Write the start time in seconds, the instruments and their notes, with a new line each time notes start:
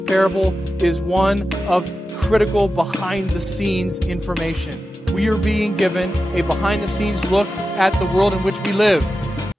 Already playing: tine electric piano F3 G#3 C#4 F4 A#4
0.07 tine electric piano F4 C#5, finger snap, snare, closed hi-hat, muted conga
0.31 muted fingered electric bass stroke, closed hi-hat
0.43 fingered electric bass C#2, kick, closed hi-hat, muted conga, high conga
0.64 closed hi-hat, low conga
0.79 tine electric piano F4 C#5, closed hi-hat
1.16 fingered electric bass C2, tine electric piano F3 G#3 C#4, closed hi-hat, high conga
1.37 closed hi-hat
1.51 tine electric piano G#4 D#5, finger snap, snare, closed hi-hat
1.73 closed hi-hat
1.85 closed hi-hat, muted conga, high conga, low conga
2.09 snare, closed hi-hat
2.22 fingered electric bass A#1, tine electric piano C3 C#3 G#3 F4 C#5, kick, closed hi-hat
2.45 snare, closed hi-hat
2.56 closed hi-hat, muted conga
2.80 closed hi-hat
2.92 finger snap, snare, closed hi-hat, muted conga
3.17 muted fingered electric bass stroke
3.28 fingered electric bass G#1, tine electric piano D#4 C5, kick, closed hi-hat, high conga
3.50 closed hi-hat, low conga
3.65 tine electric piano C#4 A#4, closed hi-hat, muted conga
4.01 fingered electric bass G1, kick, closed hi-hat, high conga
4.22 closed hi-hat
4.36 finger snap, snare, closed hi-hat, muted conga
4.57 kick
4.72 closed hi-hat, muted conga, high conga, low conga
4.94 closed hi-hat
5.07 fingered electric bass D#2, string section D#3 G#3 C#4 F4, tine electric piano F3 G#3 C#4 A#4, kick, closed hi-hat
5.31 snare
5.42 kick, closed hi-hat, muted conga
5.66 closed hi-hat
5.79 tine electric piano F4 C#5, finger snap, snare, closed hi-hat
6.02 muted fingered electric bass stroke
6.14 fingered electric bass C#2, kick, closed hi-hat, high conga
6.36 closed hi-hat, low conga
6.50 tine electric piano F3 G#3 C#4 F4 C#5, closed hi-hat
6.87 fingered electric bass C2, closed hi-hat, muted conga, high conga
7.09 closed hi-hat
7.23 finger snap, snare, closed hi-hat, muted conga
7.45 closed hi-hat
7.57 tine electric piano G#4 F5, closed hi-hat, high conga, low conga
7.80 closed hi-hat
7.93 fingered electric bass A#1, tine electric piano C3 C#3 G#3 C#5 A#5, string section F3 A#3, kick, closed hi-hat, muted conga
8.16 snare, closed hi-hat
8.28 closed hi-hat, muted conga, high conga
8.52 closed hi-hat
8.65 finger snap, snare, closed hi-hat
8.88 muted fingered electric bass stroke, closed hi-hat
9.00 fingered electric bass G#1, tine electric piano C#3 G#3 C5, kick, closed hi-hat, muted conga, high conga
9.22 closed hi-hat, low conga
9.37 fingered electric bass G1, snare